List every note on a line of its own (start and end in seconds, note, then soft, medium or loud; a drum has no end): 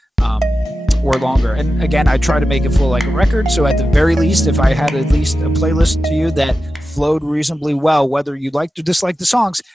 0.18 0.63 A#1 loud
0.18 3.90 C#3 medium
0.18 3.90 F3 medium
0.18 7.64 G#3 medium
0.18 7.64 A#3 medium
0.18 3.90 F4 medium
0.18 kick loud
0.18 closed hi-hat medium
0.42 1.55 D#5 loud
0.65 closed hi-hat medium
0.89 1.11 A#1 loud
0.89 kick medium
0.89 closed hi-hat medium
1.12 finger snap loud
1.12 closed hi-hat medium
1.36 2.03 A#1 loud
1.36 kick medium
1.59 closed hi-hat medium
2.06 2.73 A#1 loud
2.06 kick loud
2.06 closed hi-hat medium
2.29 3.43 C#5 medium
2.53 closed hi-hat medium
2.76 3.21 A#1 loud
2.76 kick medium
2.76 closed hi-hat medium
2.99 finger snap loud
2.99 closed hi-hat medium
3.23 3.91 A#1 loud
3.23 kick loud
3.46 3.68 F5 medium
3.46 closed hi-hat medium
3.71 3.93 D#5 medium
3.93 4.61 D#2 loud
3.93 7.64 C#3 medium
3.93 7.65 D#3 medium
3.93 5.79 D#4 medium
3.93 kick loud
3.93 closed hi-hat medium
4.17 5.30 C#5 medium
4.40 closed hi-hat medium
4.63 5.09 D#3 loud
4.63 kick loud
4.63 closed hi-hat medium
4.87 finger snap loud
4.87 closed hi-hat medium
5.10 5.78 D#2 loud
5.10 kick loud
5.34 closed hi-hat medium
5.81 6.48 D#2 loud
5.81 7.66 C#4 medium
5.81 kick loud
5.81 closed hi-hat medium
6.04 7.64 D#5 medium
6.28 closed hi-hat medium
6.51 6.96 D#2 loud
6.51 kick medium
6.51 closed hi-hat medium
6.74 finger snap loud
6.74 closed hi-hat medium
6.98 7.20 D#2 loud
6.98 kick loud
7.21 7.44 D#2 loud
7.21 kick medium
7.21 closed hi-hat medium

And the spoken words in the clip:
Um, or longer. And again, I try to make it flow like a record. So at the very least, if I had at least a playlist to you that flowed reasonably well, whether you liked or disliked the songs,